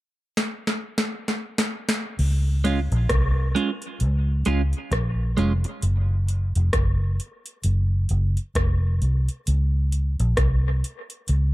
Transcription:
0.37 snare
0.67 snare
0.98 snare
1.28 snare
1.58 snare
1.89 snare
2.19 C#2, crash
2.64 G#3 C#4 F4, closed hi-hat
2.92 A#1, closed hi-hat
3.09 C2, kick, cross-stick, closed hi-hat
3.55 G#3 C#4 F4, closed hi-hat
3.82 closed hi-hat
4.00 C#2, closed hi-hat
4.45 C#2 G#3 C#4 F4, closed hi-hat
4.73 closed hi-hat
4.92 A#1, kick, cross-stick, closed hi-hat
5.37 F1 G#3 C#4 F4, closed hi-hat
5.64 muted clean electric guitar stroke, closed hi-hat
5.82 F#1, closed hi-hat
6.28 closed hi-hat
6.55 F1, closed hi-hat
6.73 F#1, kick, cross-stick, closed hi-hat
7.20 closed hi-hat
7.46 closed hi-hat
7.64 F#1, closed hi-hat
8.09 F#1, closed hi-hat
8.37 closed hi-hat
8.55 F1, kick, cross-stick, closed hi-hat
9.02 C2, closed hi-hat
9.28 closed hi-hat
9.47 C#2, closed hi-hat
9.92 closed hi-hat
10.20 A#1, closed hi-hat
10.37 C2, kick, cross-stick, closed hi-hat
10.84 closed hi-hat
11.10 closed hi-hat
11.28 C#2, closed hi-hat

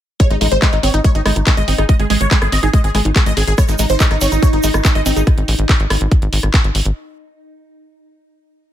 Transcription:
0.20 G#3 C#5, kick, closed hi-hat
0.30 G#1 G#3 D#4, closed hi-hat
0.41 A1 G#3 D#4, open hi-hat
0.52 G#1 G#3 C5, closed hi-hat
0.62 G#3 D#4, kick, cross-stick, clap, closed hi-hat
0.73 G#1 D#4, closed hi-hat
0.83 G#1 C4 C#5, open hi-hat
0.94 G#1 D#4, closed hi-hat
1.04 G#3 C#5, kick, closed hi-hat
1.15 G#1 D#4, closed hi-hat
1.26 G#1 G#3 D#4, cross-stick, open hi-hat
1.36 G#1 D#4, closed hi-hat
1.47 G#3 D#4, kick, clap, closed hi-hat
1.57 G#1 G#3 D#5, closed hi-hat
1.68 G#1 C4 D#4, open hi-hat
1.78 G#1 D#4 G#4, cross-stick, closed hi-hat
1.89 G#3 D#5, kick, closed hi-hat
2.00 G#1 G#3 G#4, closed hi-hat
2.10 A1 G#3 G#4, open hi-hat
2.21 G#1 G#3 C#5, closed hi-hat
2.31 G#3 G#4, kick, clap, closed hi-hat
2.42 G#1 G#4, cross-stick, closed hi-hat
2.52 G#1 C4 D#5, open hi-hat
2.63 G#1 D#4 G#4, closed hi-hat
2.73 G#3 D#5, kick, closed hi-hat
2.84 G#1 G#4, closed hi-hat
2.95 G#1 G#3 G#4, cross-stick, open hi-hat
3.05 G#1 D#4, closed hi-hat
3.16 G#3 G#4, kick, clap, closed hi-hat
3.26 G#1 G#3 D#5, closed hi-hat
3.37 G#1 C4 G#4, open hi-hat
3.47 G#1 G#4, closed hi-hat
3.58 G#3 D#4 C#5, kick, cross-stick, closed hi-hat, shaker
3.68 G#1 G#3 D#4, closed hi-hat, shaker
3.79 A1 G#3 D#4, open hi-hat, shaker
3.89 G#1 G#3 C5, closed hi-hat, shaker
4.00 G#3 D#4, kick, clap, closed hi-hat, shaker
4.11 G#1 D#4, cross-stick, closed hi-hat
4.21 G#1 C4 C#5, open hi-hat, shaker
4.32 G#1 D#4, closed hi-hat, shaker
4.42 G#3 C#5, kick, closed hi-hat, shaker
4.53 G#1 D#4, closed hi-hat
4.63 G#1 G#3 D#4, open hi-hat, shaker
4.74 G#1 D#4, cross-stick, closed hi-hat, shaker
4.85 G#3 D#4, kick, clap, closed hi-hat, shaker
4.95 G#1 G#3 D#5, closed hi-hat
5.06 G#1 C4 D#4, open hi-hat, shaker
5.16 G#1 D#4 G#4, closed hi-hat, shaker
5.27 kick, cross-stick, closed hi-hat
5.38 G#1, closed hi-hat
5.48 A1, open hi-hat
5.59 G#1, closed hi-hat
5.69 kick, clap, closed hi-hat
5.80 G#1, closed hi-hat
5.90 G#1, cross-stick, open hi-hat
6.01 G#1, closed hi-hat
6.11 kick, closed hi-hat
6.22 G#1, closed hi-hat
6.33 G#1, open hi-hat
6.43 G#1, cross-stick, closed hi-hat
6.54 kick, clap, closed hi-hat
6.64 G#1, closed hi-hat
6.75 G#1, open hi-hat
6.85 G#1, closed hi-hat

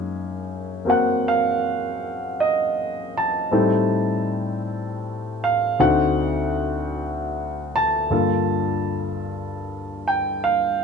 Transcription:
Already playing: F#2 F#3 G#3 A#3 D#4 G#5
0.85 A#3 C4 F#4 A#4
0.90 F#5
1.28 F5
2.40 D#5
3.17 A5
3.51 A2 G3 C4 D#4 A4
5.44 F5
5.79 D2 D3 C4 D#4 F#4 F#5
7.76 A5
8.10 G2 D3 A#3 F4 A4
10.08 G5
10.44 F5

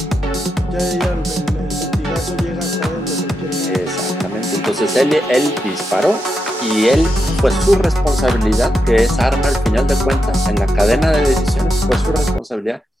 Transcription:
Already playing: F#3 C#4 A4 F#5, riser
0.00 closed hi-hat
0.11 G3, kick, closed hi-hat
0.23 G3 C#4 F#4 A4
0.34 F#3, open hi-hat
0.46 F#3, closed hi-hat
0.57 F#3, kick, closed hi-hat
0.68 F#3
0.80 F#3, open hi-hat
0.91 G3, closed hi-hat
1.02 G3, kick, clap, closed hi-hat
1.14 A3
1.25 F#3, open hi-hat
1.36 F#3, closed hi-hat
1.48 F#3, kick, closed hi-hat
1.59 F#3
1.70 G3, open hi-hat
1.82 E3, closed hi-hat
1.93 G3, kick, closed hi-hat
2.04 G3 C#4 F#4 A4
2.16 F#3, kick, open hi-hat
2.27 F#3, closed hi-hat
2.39 F#3, kick, closed hi-hat
2.50 F#3
2.61 F#3, open hi-hat
2.73 G3, closed hi-hat
2.84 G3, kick, clap, closed hi-hat
2.95 A3
3.07 F#3, open hi-hat
3.18 F#3, closed hi-hat
3.29 F#3, kick, closed hi-hat
3.41 F#3
3.52 F#3, open hi-hat
3.64 E3, closed hi-hat
3.75 F#3, kick, closed hi-hat
3.86 F#3 C#4 F#4 A4
3.98 F#3, open hi-hat
4.09 F#3, closed hi-hat
4.20 F#3, kick, closed hi-hat
4.32 F#3
4.43 F#3, open hi-hat
4.55 E3, closed hi-hat
4.66 F#3, kick, clap, closed hi-hat
4.77 F#3 C#4 F#4 A4
4.89 F#3, open hi-hat
5.00 F#3, closed hi-hat
5.11 F#3 C#4 F#4 A4, kick, closed hi-hat
5.23 F#3
5.34 F#3, open hi-hat
5.45 E3, closed hi-hat
5.57 F#3 C#4 F#4 A4, kick, closed hi-hat
5.68 F#3
5.79 F#3, kick, open hi-hat
5.91 E3, closed hi-hat
6.02 F#3 C#4 F#4 A4, kick, closed hi-hat
6.14 F#3
6.25 F#3 C#4 F#4 A4, open hi-hat
6.36 F#3, closed hi-hat
6.48 F#3 C#4 F#4 A4, kick, clap, closed hi-hat
6.59 F#3
6.70 F#3 C#4 F#4 A4, open hi-hat
6.82 F#3, closed hi-hat
6.93 F#3 C#4, kick, closed hi-hat, crash, impact
7.05 F#1 F#3, closed hi-hat
7.16 F#1 G3, open hi-hat
7.26 F#1 E3 A4, closed hi-hat
7.39 G3, kick, closed hi-hat
7.50 F#1 G3 C#4 F#4 A4, closed hi-hat
7.54 F#5
7.61 F#1 F#3, open hi-hat
7.73 F#1 F#3, closed hi-hat
7.84 F#3, kick, closed hi-hat
7.96 F#1 F#3, closed hi-hat
8.07 F#1 F#3, open hi-hat
8.18 F#1 G3, closed hi-hat
8.30 G3, kick, clap, closed hi-hat
8.41 F#1 A3, closed hi-hat
8.52 F#1 F#3, open hi-hat
8.64 F#1 F#3, closed hi-hat
8.75 F#3, kick, closed hi-hat
8.86 F#1 F#3, closed hi-hat
8.98 F#1 G3, open hi-hat
9.09 F#1 E3, closed hi-hat
9.21 G3, kick, closed hi-hat
9.32 F#1 G3 C#4 F#4 A4, closed hi-hat
9.43 F#1 F#3, open hi-hat
9.55 F#1 F#3, closed hi-hat
9.66 F#3, kick, closed hi-hat
9.77 F#1 F#3, closed hi-hat
9.89 F#1 F#3, open hi-hat
10.00 F#1 G3, closed hi-hat
10.11 G3, kick, clap, closed hi-hat
10.23 F#1 A3, closed hi-hat
10.34 F#1 F#3, open hi-hat
10.46 F#1 F#3, closed hi-hat
10.57 F#3, kick, closed hi-hat
10.68 F#1 F#3, closed hi-hat
10.79 F#1 G3, open hi-hat
10.91 F#1 E3, closed hi-hat
11.02 G3, kick, closed hi-hat
11.14 F#1 G3 C#4 F#4 A4, closed hi-hat
11.25 F#1 F#3, open hi-hat
11.36 F#1 F#3, closed hi-hat
11.48 F#3, kick, closed hi-hat
11.59 F#1 F#3, closed hi-hat
11.70 F#1 F#3, open hi-hat
11.82 F#1 G3, closed hi-hat
11.93 G3, kick, clap, closed hi-hat
12.04 F#1 A3, closed hi-hat
12.16 F#1 F#3, open hi-hat
12.27 F#1 F#3, closed hi-hat

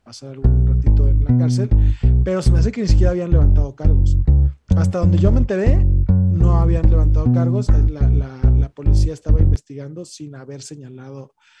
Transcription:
0.44 B1
0.86 G#1
1.29 B2
1.71 G#1
2.03 B1
2.46 B1
2.89 G#1
3.32 C#2
3.42 F#1
3.84 F#1
4.27 C#2
4.71 F#2
5.03 F#2
5.24 F#1
5.66 F#1
6.09 F#2
6.40 B1
6.83 G#1
7.26 B2
7.68 G#1
8.00 B1
8.43 B1
8.86 G#1
9.29 G#1
9.39 F#1

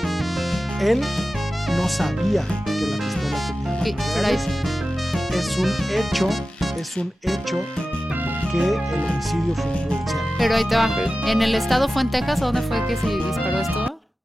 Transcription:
0.03 F2 D#3 D#4 G#4 D#5, high conga, short guiro
0.20 F4, high conga, low conga, long guiro
0.36 C3 C4 C5, high conga, low conga
0.52 C#2, high conga, short guiro
0.69 G#3 G#4 G#5, high conga, short guiro
0.85 high conga, long guiro
1.02 F3 F4 D#5 F5, high conga
1.18 high conga, short guiro
1.34 G#1 G#3 G#4 C#5 G#5, high conga, short guiro
1.51 F5, high conga, long guiro
1.67 C#3 C#4 C#5, high conga
1.84 G#1, high conga, short guiro
2.00 D#3 D#4 D#5, high conga, short guiro
2.17 C3 C4 C5, high conga, long guiro
2.33 high conga
2.50 G#3 G#4 G#5, high conga, short guiro
2.66 G#2 D#3 D#4 D#5, high conga, short guiro
2.83 high conga, low conga, long guiro
2.99 C3 C4 G#4 C5, high conga
3.15 C#2 F#4, high conga, short guiro
3.32 G#3 F4 G#4 G#5, high conga, short guiro
3.49 high conga, long guiro
3.65 F3 F4 F5, high conga
3.81 high conga, short guiro
3.98 G#1 G#3 G#4 D#5 G#5, high conga, short guiro
4.14 high conga, long guiro
4.30 G1 C#3 C#4 G#4 C#5, high conga
4.47 F1 G#4, high conga, short guiro
4.64 D#3 D#4 F4 D#5, high conga, short guiro
4.81 C3 C4 C5, high conga, long guiro
4.97 D#5, high conga
5.13 F3 F4 C#5 F5, high conga, short guiro
5.29 C2 D#3 D#4 D#5, high conga, short guiro
5.46 C#5, high conga, low conga, long guiro
5.63 C3 C4 C5 D#5, high conga, low conga
5.79 C#2 C#5, high conga, short guiro
5.96 G#3 G#4 D#5 G#5, high conga, short guiro
6.11 C#2 G#3 C#4 F4 C#5, high conga, long guiro
6.28 C#2 G#3 C#4 F4 C#5, high conga, long guiro
6.61 C#2 G#3 C#4 F4 C#5, high conga, long guiro
7.26 C#2 G#3 C#4 F4 C#5, high conga, long guiro
7.43 C3 C4 C5 C6, high conga, long guiro
7.60 high conga
7.77 D#3 D#4 D#5 D#6, high conga, short guiro
7.93 D#2, high conga, short guiro
8.10 C3 C4 C5 F5, high conga, low conga, long guiro
8.26 G#3 G#4 G#5, high conga, low conga
8.42 C#2 D#5 D#6, high conga, short guiro
8.59 C#3 C#4 C#5, high conga, short guiro
8.76 G#4 G#5, high conga, long guiro
8.92 F3 F4 F5, high conga
9.08 high conga, short guiro
9.25 G#1 G#3 G#4 G#5, high conga, short guiro
9.41 high conga, long guiro
9.57 C#3 C#4 C#5, high conga
9.74 F1, high conga, short guiro
9.90 G#3 G#4 G#5, high conga, short guiro
10.06 D#3 D#4 C5 D#5 C6, high conga, long guiro
10.23 high conga
10.39 G#3 G#4 D#5 G#5 D#6, high conga, short guiro
10.56 C2, high conga, short guiro
10.73 D#3 D#4 D#5 F5, high conga, low conga, long guiro
10.89 C4 C5 C6, high conga, low conga
11.05 C#2 D#5 D#6, high conga, short guiro
11.22 C#3 C#4 C#5, high conga, short guiro
11.38 G#4 G#5, high conga, long guiro
11.55 F3 F4 F5, high conga
11.71 high conga, short guiro
11.88 C#2 G#3 G#4 G#5, high conga, short guiro
12.04 high conga, long guiro
12.20 A#1 C#3 C#4 C#5, high conga
12.37 G#1, high conga, short guiro
12.53 D#3 D#4 D#5, high conga, short guiro
12.70 C3 F3 C4 C5 C6, high conga, long guiro
12.87 high conga
13.03 D#3 D#4 D#5 D#6, high conga, short guiro
13.20 D#2 D#3, high conga, short guiro
13.36 C3 C4 C5 F5, high conga, low conga, long guiro
13.52 G#3 G#4 G#5, high conga, low conga
13.68 C#2 D#3 D#5 D#6, high conga, short guiro

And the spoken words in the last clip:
Él no sabía que la pistola tenía Ok, balas hay- reales. Es un hecho, es un hecho que el homicidio fue imprudencial. Pero ahí te va. ¿En el estado fue en Texas o dónde fue que se disparó esto?